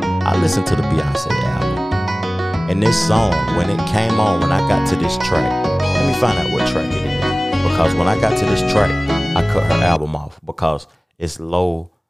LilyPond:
<<
  \new Staff \with { instrumentName = "Fiddle" } { \time 4/4 \key b \major \tempo 4 = 192 r1 | r1 | r1 | r1 |
r2 r8 gis''4. | fis''4 dis''4 dis''8 b'4. | cis''8 dis''8 cis''4. dis''4. | e''4 fis''4 e''4 gis''4 | }
  \new Staff \with { instrumentName = "Five-string banjo" } { \time 4/4 \key b \major << { ais'4 cis'4. r4 cis''8 | b'4 cis''8 r2 r8 | r4 b'4 gis'8 b'4 r8 | r4 cis''4 cis''8 ais'4 r8 |
r8 b'4. cis''8 dis''8 dis''4 | r4 <b dis' fis'>8 r4. <b dis' fis'>8 r8 | r4 <cis' fis'>8 r4. <cis' fis'>8 r8 | r4 <cis' e' gis'>8 r4. <cis' e' gis'>8 r8 | } \\ { r8 fis'4 cis'8 fis'8 cis'8 fis'4 | r8 fis'4 dis'8 fis'8 b'8 b8 fis'8 | e'4. b4. b8 gis'8 | cis'8 fis'4 cis'4. fis'8 cis'8 |
fis4 b'8 dis'4. r8 fis'8 | r1 | r1 | r1 | } >> }
  \new Staff \with { instrumentName = "Resonator guitar played with a steel bar" } { \time 4/4 \key b \major r1 | r1 | r1 | r1 |
r2 r8 b'4. | fis'4 dis'4 dis'8 b4. | cis'8 dis'8 cis'4. fis'4. | gis'4 gis'4 gis'4 cis''4 | }
  \new Staff \with { instrumentName = "Steel-string acoustic guitar" } { \time 4/4 \key b \major << { r4 <fis ais cis' fis'>8 <cis' fis'>8 r2 | r4 <b, dis cis' fis'>8 <cis' fis'>8 r2 | r4 <e gis b e'>4 r4 <e gis b e'>8 <b e'>8 | r4 <fis ais cis' gis'>4 r4 <fis ais cis' gis'>4 |
r4 <fis b dis' fis'>4 r4 <fis b dis' fis'>8 <dis' fis'>8 | r4 <fis b dis' fis'>4 r4 <fis b dis' fis'>4 | r4 <fis ais cis' fis'>4 r4 <fis ais cis' fis'>4 | r4 <e gis cis' e'>8 <cis' e'>8 r4 <e gis cis' e'>8 <cis' e'>8 | } \\ { fis,2 gis,4 ais,4 | b,2 gis,4 fis,4 | e,2 b,2 | fis2 cis2 |
b,2 fis,2 | b,2 fis,2 | fis,2 cis2 | cis2 gis,2 | } >> }
  \new Staff \with { instrumentName = "Upright bass" } { \clef bass \time 4/4 \key b \major fis,2 cis,2 | b,,2 fis,2 | e,2 b,,2 | fis,2 cis,2 |
b,,2 fis,,2 | b,,2 fis,,2 | fis,,2 ais,,4 b,,4 | cis,2 gis,,2 | }
>>